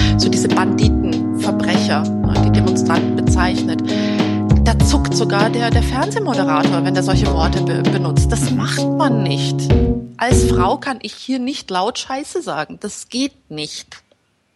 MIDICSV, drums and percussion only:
0, 0, Header, 1, 2, 480
1, 0, Start_track
1, 0, Tempo, 612245
1, 1846, Time_signature, 4, 2, 24, 8
1, 10126, End_track
2, 0, Start_track
2, 0, Title_t, "Drums"
2, 173, Note_on_c, 9, 42, 50
2, 173, Note_on_c, 9, 82, 51
2, 251, Note_off_c, 9, 42, 0
2, 251, Note_off_c, 9, 82, 0
2, 391, Note_on_c, 9, 42, 74
2, 404, Note_on_c, 9, 38, 115
2, 407, Note_on_c, 9, 40, 92
2, 469, Note_off_c, 9, 42, 0
2, 482, Note_off_c, 9, 38, 0
2, 485, Note_off_c, 9, 40, 0
2, 642, Note_on_c, 9, 82, 57
2, 647, Note_on_c, 9, 36, 97
2, 720, Note_off_c, 9, 82, 0
2, 726, Note_off_c, 9, 36, 0
2, 882, Note_on_c, 9, 42, 76
2, 960, Note_off_c, 9, 42, 0
2, 1129, Note_on_c, 9, 42, 55
2, 1129, Note_on_c, 9, 82, 54
2, 1208, Note_off_c, 9, 42, 0
2, 1208, Note_off_c, 9, 82, 0
2, 1359, Note_on_c, 9, 42, 68
2, 1368, Note_on_c, 9, 38, 118
2, 1371, Note_on_c, 9, 40, 96
2, 1437, Note_off_c, 9, 42, 0
2, 1446, Note_off_c, 9, 38, 0
2, 1450, Note_off_c, 9, 40, 0
2, 1603, Note_on_c, 9, 82, 55
2, 1682, Note_off_c, 9, 82, 0
2, 1843, Note_on_c, 9, 42, 107
2, 1922, Note_off_c, 9, 42, 0
2, 1988, Note_on_c, 9, 38, 30
2, 2067, Note_off_c, 9, 38, 0
2, 2093, Note_on_c, 9, 42, 50
2, 2093, Note_on_c, 9, 82, 50
2, 2172, Note_off_c, 9, 42, 0
2, 2172, Note_off_c, 9, 82, 0
2, 2312, Note_on_c, 9, 42, 74
2, 2325, Note_on_c, 9, 38, 119
2, 2328, Note_on_c, 9, 40, 93
2, 2390, Note_off_c, 9, 42, 0
2, 2403, Note_off_c, 9, 38, 0
2, 2407, Note_off_c, 9, 40, 0
2, 2564, Note_on_c, 9, 82, 58
2, 2567, Note_on_c, 9, 36, 94
2, 2642, Note_off_c, 9, 82, 0
2, 2646, Note_off_c, 9, 36, 0
2, 2803, Note_on_c, 9, 42, 78
2, 2881, Note_off_c, 9, 42, 0
2, 3049, Note_on_c, 9, 42, 54
2, 3049, Note_on_c, 9, 82, 54
2, 3127, Note_off_c, 9, 42, 0
2, 3127, Note_off_c, 9, 82, 0
2, 3281, Note_on_c, 9, 42, 69
2, 3290, Note_on_c, 9, 38, 118
2, 3293, Note_on_c, 9, 40, 95
2, 3359, Note_off_c, 9, 42, 0
2, 3368, Note_off_c, 9, 38, 0
2, 3371, Note_off_c, 9, 40, 0
2, 3523, Note_on_c, 9, 82, 55
2, 3531, Note_on_c, 9, 36, 97
2, 3602, Note_off_c, 9, 82, 0
2, 3610, Note_off_c, 9, 36, 0
2, 3761, Note_on_c, 9, 42, 108
2, 3767, Note_on_c, 9, 36, 118
2, 3840, Note_off_c, 9, 42, 0
2, 3845, Note_off_c, 9, 36, 0
2, 4012, Note_on_c, 9, 42, 51
2, 4012, Note_on_c, 9, 82, 51
2, 4090, Note_off_c, 9, 42, 0
2, 4090, Note_off_c, 9, 82, 0
2, 4230, Note_on_c, 9, 42, 76
2, 4243, Note_on_c, 9, 38, 120
2, 4246, Note_on_c, 9, 40, 95
2, 4308, Note_off_c, 9, 42, 0
2, 4321, Note_off_c, 9, 38, 0
2, 4324, Note_off_c, 9, 40, 0
2, 4482, Note_on_c, 9, 82, 58
2, 4487, Note_on_c, 9, 36, 93
2, 4560, Note_off_c, 9, 82, 0
2, 4565, Note_off_c, 9, 36, 0
2, 4723, Note_on_c, 9, 42, 78
2, 4801, Note_off_c, 9, 42, 0
2, 4969, Note_on_c, 9, 42, 55
2, 4969, Note_on_c, 9, 82, 53
2, 5047, Note_off_c, 9, 42, 0
2, 5047, Note_off_c, 9, 82, 0
2, 5200, Note_on_c, 9, 42, 70
2, 5209, Note_on_c, 9, 38, 115
2, 5212, Note_on_c, 9, 40, 97
2, 5279, Note_off_c, 9, 42, 0
2, 5288, Note_off_c, 9, 38, 0
2, 5291, Note_off_c, 9, 40, 0
2, 5445, Note_on_c, 9, 82, 55
2, 5524, Note_off_c, 9, 82, 0
2, 5685, Note_on_c, 9, 42, 106
2, 5763, Note_off_c, 9, 42, 0
2, 5828, Note_on_c, 9, 38, 30
2, 5906, Note_off_c, 9, 38, 0
2, 5933, Note_on_c, 9, 42, 51
2, 5933, Note_on_c, 9, 82, 50
2, 6011, Note_off_c, 9, 42, 0
2, 6011, Note_off_c, 9, 82, 0
2, 6151, Note_on_c, 9, 42, 74
2, 6164, Note_on_c, 9, 38, 120
2, 6167, Note_on_c, 9, 40, 95
2, 6230, Note_off_c, 9, 42, 0
2, 6243, Note_off_c, 9, 38, 0
2, 6246, Note_off_c, 9, 40, 0
2, 6401, Note_on_c, 9, 82, 60
2, 6406, Note_on_c, 9, 36, 95
2, 6480, Note_off_c, 9, 82, 0
2, 6485, Note_off_c, 9, 36, 0
2, 6641, Note_on_c, 9, 42, 79
2, 6719, Note_off_c, 9, 42, 0
2, 6887, Note_on_c, 9, 42, 55
2, 6887, Note_on_c, 9, 82, 56
2, 6966, Note_off_c, 9, 42, 0
2, 6966, Note_off_c, 9, 82, 0
2, 7605, Note_on_c, 9, 36, 108
2, 7606, Note_on_c, 9, 38, 92
2, 7684, Note_off_c, 9, 36, 0
2, 7684, Note_off_c, 9, 38, 0
2, 8085, Note_on_c, 9, 36, 106
2, 8085, Note_on_c, 9, 38, 89
2, 8163, Note_off_c, 9, 36, 0
2, 8163, Note_off_c, 9, 38, 0
2, 10126, End_track
0, 0, End_of_file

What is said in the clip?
so diese Banditen, Verbrecher, ne, die Demonstranten bezeichnet, da zuckt sogar der, der Fernsehmoderator, wenn der solche Worte be benutzt. Das macht man nicht. Als Frau kann ich hier nicht laut Scheiße sagen. Das geht nicht.